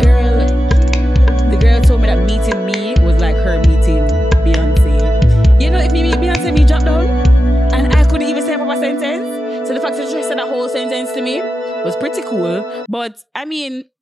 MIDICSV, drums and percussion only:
0, 0, Header, 1, 2, 480
1, 0, Start_track
1, 0, Tempo, 451128
1, 33, Time_signature, 4, 2, 24, 8
1, 13681, End_track
2, 0, Start_track
2, 0, Title_t, "Drums"
2, 34, Note_on_c, 9, 36, 118
2, 34, Note_on_c, 9, 42, 81
2, 140, Note_off_c, 9, 36, 0
2, 140, Note_off_c, 9, 42, 0
2, 513, Note_on_c, 9, 42, 84
2, 619, Note_off_c, 9, 42, 0
2, 754, Note_on_c, 9, 36, 99
2, 754, Note_on_c, 9, 42, 50
2, 758, Note_on_c, 9, 37, 113
2, 814, Note_off_c, 9, 42, 0
2, 814, Note_on_c, 9, 42, 60
2, 861, Note_off_c, 9, 36, 0
2, 864, Note_off_c, 9, 37, 0
2, 872, Note_off_c, 9, 42, 0
2, 872, Note_on_c, 9, 42, 72
2, 934, Note_off_c, 9, 42, 0
2, 934, Note_on_c, 9, 42, 83
2, 992, Note_off_c, 9, 42, 0
2, 992, Note_on_c, 9, 42, 73
2, 995, Note_on_c, 9, 26, 117
2, 1099, Note_off_c, 9, 42, 0
2, 1101, Note_off_c, 9, 26, 0
2, 1231, Note_on_c, 9, 36, 108
2, 1338, Note_off_c, 9, 36, 0
2, 1360, Note_on_c, 9, 37, 95
2, 1466, Note_off_c, 9, 37, 0
2, 1477, Note_on_c, 9, 42, 87
2, 1583, Note_off_c, 9, 42, 0
2, 1715, Note_on_c, 9, 36, 99
2, 1821, Note_off_c, 9, 36, 0
2, 1953, Note_on_c, 9, 36, 120
2, 1953, Note_on_c, 9, 42, 75
2, 2060, Note_off_c, 9, 36, 0
2, 2060, Note_off_c, 9, 42, 0
2, 2433, Note_on_c, 9, 42, 80
2, 2540, Note_off_c, 9, 42, 0
2, 2672, Note_on_c, 9, 42, 80
2, 2678, Note_on_c, 9, 37, 114
2, 2779, Note_off_c, 9, 42, 0
2, 2784, Note_off_c, 9, 37, 0
2, 2912, Note_on_c, 9, 42, 75
2, 2914, Note_on_c, 9, 26, 117
2, 3018, Note_off_c, 9, 42, 0
2, 3020, Note_off_c, 9, 26, 0
2, 3151, Note_on_c, 9, 36, 103
2, 3258, Note_off_c, 9, 36, 0
2, 3396, Note_on_c, 9, 42, 87
2, 3503, Note_off_c, 9, 42, 0
2, 3873, Note_on_c, 9, 42, 78
2, 3874, Note_on_c, 9, 36, 116
2, 3979, Note_off_c, 9, 42, 0
2, 3980, Note_off_c, 9, 36, 0
2, 4353, Note_on_c, 9, 42, 82
2, 4459, Note_off_c, 9, 42, 0
2, 4591, Note_on_c, 9, 42, 80
2, 4594, Note_on_c, 9, 36, 96
2, 4596, Note_on_c, 9, 37, 120
2, 4697, Note_off_c, 9, 42, 0
2, 4701, Note_off_c, 9, 36, 0
2, 4703, Note_off_c, 9, 37, 0
2, 4832, Note_on_c, 9, 42, 74
2, 4834, Note_on_c, 9, 26, 118
2, 4938, Note_off_c, 9, 42, 0
2, 4940, Note_off_c, 9, 26, 0
2, 5071, Note_on_c, 9, 36, 105
2, 5178, Note_off_c, 9, 36, 0
2, 5315, Note_on_c, 9, 42, 92
2, 5422, Note_off_c, 9, 42, 0
2, 5555, Note_on_c, 9, 36, 97
2, 5661, Note_off_c, 9, 36, 0
2, 5794, Note_on_c, 9, 36, 122
2, 5795, Note_on_c, 9, 42, 77
2, 5901, Note_off_c, 9, 36, 0
2, 5901, Note_off_c, 9, 42, 0
2, 6275, Note_on_c, 9, 42, 80
2, 6381, Note_off_c, 9, 42, 0
2, 6513, Note_on_c, 9, 42, 79
2, 6518, Note_on_c, 9, 37, 116
2, 6620, Note_off_c, 9, 42, 0
2, 6625, Note_off_c, 9, 37, 0
2, 6753, Note_on_c, 9, 42, 75
2, 6755, Note_on_c, 9, 26, 120
2, 6859, Note_off_c, 9, 42, 0
2, 6862, Note_off_c, 9, 26, 0
2, 6992, Note_on_c, 9, 36, 107
2, 7098, Note_off_c, 9, 36, 0
2, 7237, Note_on_c, 9, 42, 92
2, 7344, Note_off_c, 9, 42, 0
2, 7715, Note_on_c, 9, 36, 118
2, 7715, Note_on_c, 9, 42, 80
2, 7821, Note_off_c, 9, 36, 0
2, 7821, Note_off_c, 9, 42, 0
2, 8194, Note_on_c, 9, 42, 81
2, 8300, Note_off_c, 9, 42, 0
2, 8435, Note_on_c, 9, 36, 100
2, 8435, Note_on_c, 9, 42, 49
2, 8439, Note_on_c, 9, 37, 116
2, 8494, Note_off_c, 9, 42, 0
2, 8494, Note_on_c, 9, 42, 59
2, 8541, Note_off_c, 9, 36, 0
2, 8545, Note_off_c, 9, 37, 0
2, 8554, Note_off_c, 9, 42, 0
2, 8554, Note_on_c, 9, 42, 72
2, 8614, Note_off_c, 9, 42, 0
2, 8614, Note_on_c, 9, 42, 85
2, 8721, Note_off_c, 9, 42, 0
2, 13681, End_track
0, 0, End_of_file